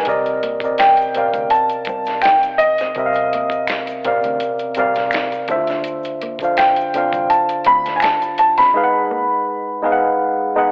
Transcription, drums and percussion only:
0.05 kick, closed hi-hat, shaker
0.25 closed hi-hat, shaker
0.43 closed hi-hat
0.60 kick, closed hi-hat, shaker
0.78 finger snap, snare, closed hi-hat, shaker
0.97 closed hi-hat, shaker
1.15 closed hi-hat, shaker
1.34 kick, closed hi-hat, shaker
1.50 closed hi-hat, shaker
1.69 closed hi-hat, shaker
1.85 kick, closed hi-hat, shaker
2.05 snare, closed hi-hat, shaker
2.21 finger snap, snare, closed hi-hat, shaker
2.26 finger snap
2.43 closed hi-hat, shaker
2.59 closed hi-hat, shaker
2.78 snare, closed hi-hat, shaker
2.95 kick, closed hi-hat, shaker
3.13 closed hi-hat, shaker
3.33 closed hi-hat
3.50 kick, closed hi-hat, shaker
3.67 finger snap, snare, closed hi-hat, shaker
3.70 finger snap
3.87 closed hi-hat, shaker
4.04 kick, closed hi-hat, shaker
4.23 closed hi-hat, shaker
4.40 closed hi-hat, shaker
4.59 closed hi-hat, shaker
4.75 closed hi-hat, shaker
4.94 snare, closed hi-hat, shaker
5.11 finger snap, snare, closed hi-hat, shaker
5.15 finger snap
5.32 closed hi-hat, shaker
5.48 kick, closed hi-hat, shaker
5.67 snare, closed hi-hat, shaker
5.84 closed hi-hat, shaker
6.04 closed hi-hat, shaker
6.22 closed hi-hat
6.39 kick, closed hi-hat, shaker
6.57 finger snap, snare, closed hi-hat, shaker
6.59 finger snap
6.76 closed hi-hat, shaker
6.94 closed hi-hat, shaker
7.13 kick, closed hi-hat, shaker
7.30 closed hi-hat, shaker
7.49 closed hi-hat, shaker
7.65 kick, closed hi-hat, shaker
7.85 snare, closed hi-hat, shaker
8.00 finger snap, snare, closed hi-hat, shaker
8.04 finger snap
8.22 closed hi-hat, shaker
8.38 closed hi-hat, shaker
8.58 snare, closed hi-hat, shaker

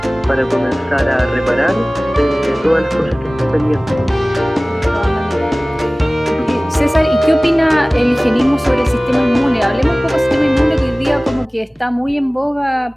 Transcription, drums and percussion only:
0.03 clap, ride
0.24 kick, ride
0.51 clap, ride
0.71 snare, ride
0.99 kick, clap, ride
1.10 snare
1.19 kick, ride
1.47 clap, ride
1.68 snare, ride
1.95 clap, ride
2.16 kick, snare
2.30 snare
2.43 snare, clap
2.54 snare
2.64 high tom
2.78 high tom
2.91 clap, high tom
3.02 mid tom
3.11 kick, mid tom
3.26 mid tom
3.39 clap, mid tom
3.49 mid tom
3.60 mid tom
3.74 floor tom
3.87 clap, floor tom
3.98 floor tom
4.08 kick, crash
4.35 clap, ride
4.56 snare, ride
4.83 kick, clap, ride
4.94 snare
5.03 kick, ride
5.30 snare, clap, ride
5.52 snare, ride
5.79 clap, ride
6.00 kick, ride
6.27 clap, ride
6.48 snare, ride
6.74 kick, clap, ride
6.85 snare
6.95 kick, ride
7.22 snare, clap, ride
7.43 snare, ride
7.70 clap, ride
7.91 kick, ride
8.18 clap, ride
8.39 snare, ride
8.65 kick, clap, ride
8.77 snare
8.87 kick, ride
9.13 snare, clap, ride
9.35 snare, ride
9.62 clap, ride
9.83 kick, ride
10.09 clap, ride
10.31 snare, ride
10.57 kick, clap, ride
10.78 kick, ride
11.05 snare, clap, ride
11.26 snare, ride

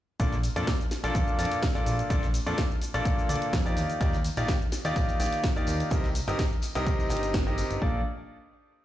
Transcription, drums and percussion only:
0.20 kick, closed hi-hat, shaker
0.32 snare, shaker
0.43 closed hi-hat, open hi-hat, shaker
0.56 closed hi-hat, shaker
0.67 kick, snare, closed hi-hat, shaker
0.81 shaker
0.91 snare, closed hi-hat, open hi-hat, shaker
1.04 snare, closed hi-hat, shaker
1.15 kick, closed hi-hat, shaker
1.28 closed hi-hat, shaker
1.39 closed hi-hat, open hi-hat, shaker
1.45 closed hi-hat
1.51 snare, closed hi-hat, shaker
1.63 kick, snare, closed hi-hat, shaker
1.75 closed hi-hat, shaker
1.86 closed hi-hat, open hi-hat, shaker
1.99 closed hi-hat, shaker
2.10 kick, closed hi-hat, shaker
2.23 snare, shaker
2.34 closed hi-hat, open hi-hat, shaker
2.47 snare, closed hi-hat, shaker
2.58 kick, snare, closed hi-hat, shaker
2.71 shaker
2.82 closed hi-hat, open hi-hat, shaker
2.94 closed hi-hat, shaker
3.05 kick, closed hi-hat, shaker
3.19 shaker
3.29 closed hi-hat, open hi-hat, shaker
3.36 closed hi-hat
3.42 closed hi-hat, shaker
3.53 kick, snare, closed hi-hat, shaker
3.66 shaker
3.77 closed hi-hat, open hi-hat, shaker
3.90 closed hi-hat, shaker
4.01 kick, closed hi-hat, tambourine, shaker
4.13 snare, tambourine, shaker
4.24 closed hi-hat, open hi-hat, tambourine, shaker
4.37 closed hi-hat, tambourine, shaker
4.48 kick, snare, closed hi-hat, tambourine, shaker
4.62 shaker
4.72 snare, closed hi-hat, open hi-hat, tambourine, shaker
4.85 snare, closed hi-hat, tambourine, shaker
4.96 kick, closed hi-hat, tambourine, shaker
5.08 closed hi-hat, tambourine, shaker
5.20 closed hi-hat, open hi-hat, tambourine, shaker
5.26 closed hi-hat
5.32 snare, closed hi-hat, tambourine, shaker
5.44 kick, snare, closed hi-hat, tambourine, shaker
5.56 closed hi-hat, shaker
5.67 closed hi-hat, open hi-hat, tambourine, shaker
5.80 closed hi-hat, tambourine, shaker
5.90 kick, closed hi-hat, tambourine, shaker
6.04 snare, tambourine, shaker
6.15 closed hi-hat, open hi-hat, tambourine, shaker
6.28 snare, closed hi-hat, shaker
6.39 kick, snare, closed hi-hat, tambourine, shaker
6.52 shaker
6.62 closed hi-hat, open hi-hat, tambourine, shaker
6.75 closed hi-hat, shaker
6.86 kick, closed hi-hat, tambourine, shaker
7.00 tambourine, shaker
7.10 closed hi-hat, open hi-hat, tambourine, shaker
7.17 closed hi-hat
7.23 closed hi-hat, tambourine, shaker
7.34 kick, snare, closed hi-hat, tambourine, shaker
7.47 shaker
7.58 closed hi-hat, open hi-hat, tambourine, shaker
7.71 closed hi-hat, tambourine, shaker
7.82 kick

